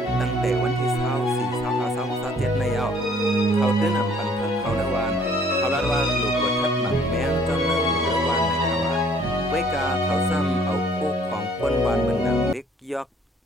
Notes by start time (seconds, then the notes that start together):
0.06 B1 B2 F#4 F#5
0.35 E4
0.65 F#4
0.93 E4
1.23 B3 F#4 G#5
1.39 A5
1.52 D#4 B4 B5
1.66 A5
1.80 B3 F#4 F#5
1.95 G#5
2.09 D#4 B4 F#5
2.25 E5
2.38 G#1 G#2 B3 B4 D#5
2.68 D#4 G#4 A#4
2.97 B3 B4 D#6
3.25 D#4 G#4
3.53 G#4 C#5 B5
3.81 F4 B4
4.10 G#4 C#5 A#5
4.39 F4 B4 G#5
4.66 F#1 F#2 E4 A#4 C#5 E5
4.95 F#4 C#5
5.22 E4 A#4 D#5 E6
5.51 F#4 C#5
5.79 B1 B2 D#4 B4 D#6
6.07 F#4 D#5
6.36 D#4 B4 C#6
6.64 F#4 D#5
6.92 E1 E2 E4 G#4 C#5
7.20 G#4 A#4 E5
7.48 E4 B4 C#5 C#6
7.77 G#4 A#4 E5
8.05 E4 G#4 C#5 B5
8.34 G#4 B4 E5
8.62 E4 C#5 A#5
8.91 G#4 E5 G#5
9.21 F#1 F#2 F#4 D#5 F#5
9.53 B4 F#5
9.83 F#4 D#5
10.12 B4 F#5
10.42 F#4 C#5
10.71 A#4 F#5
10.99 F#4 C#5
11.28 A#4 F#5
11.59 B1 F#3 B3 G#4 D#5 F#5
11.89 A#3
12.17 C#2 F#3 B3 F#4 D#5 F#5
12.46 C#4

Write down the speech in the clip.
ตั้งแต่วันที่ 24 25 26 27ในเอา เขาตื้นอ่ำปันเผาเขาเนื้อวานเขาลัดว่าหลูกกวดทัดหมักแมงจอมเนื้อหมูเนื้อวานในค่ะว่าก้วยกาเขาซ้ำเอาโคกของกวนวานเหมือนหนังเล็กยอก